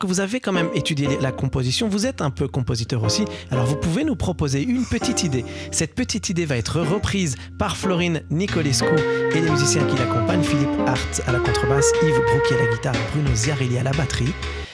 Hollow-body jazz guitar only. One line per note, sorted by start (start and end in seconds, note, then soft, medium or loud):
0.55 0.85 A#3 soft
0.55 0.85 D4 medium
0.55 0.85 A4 medium
0.55 0.86 C5 medium
1.05 1.35 A#3 soft
1.05 1.35 D4 soft
1.05 1.35 A4 soft
1.05 1.35 C5 medium
3.04 3.33 F3 soft
3.04 3.33 D#4 soft
3.04 3.34 G#4 soft
3.04 3.34 C5 soft
3.54 3.83 A#3 soft
3.54 3.83 D4 soft
3.54 3.84 G#4 medium
3.54 3.84 C5 medium
5.01 5.78 D#3 medium
5.01 5.78 G3 soft
5.01 5.78 D4 medium
5.01 5.78 F4 medium
6.82 6.98 A#3 medium
6.82 6.99 D#4 medium
6.82 6.99 G4 medium
7.83 7.98 F3 soft
7.83 7.98 C#4 soft
7.83 7.98 D#4 soft
7.83 7.98 A4 medium
8.81 8.96 G#3 medium
8.81 8.97 C4 medium
8.81 8.97 D4 medium
9.80 9.95 G#3 medium
9.80 9.95 C4 medium
9.80 9.95 D4 medium
10.78 10.94 G#3 medium
10.78 10.94 C4 medium
10.78 10.94 D4 medium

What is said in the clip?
que vous avez quand même étudié la composition. Vous êtes un peu compositeur aussi. Alors vous pouvez nous proposer une petite idée. Cette petite idée va être reprise par Florine Nicolescu et les musiciens qui l'accompagnent. Philippe Hart à la contrebasse, Yves Brouki à la guitare, Bruno Ziarelli à la batterie.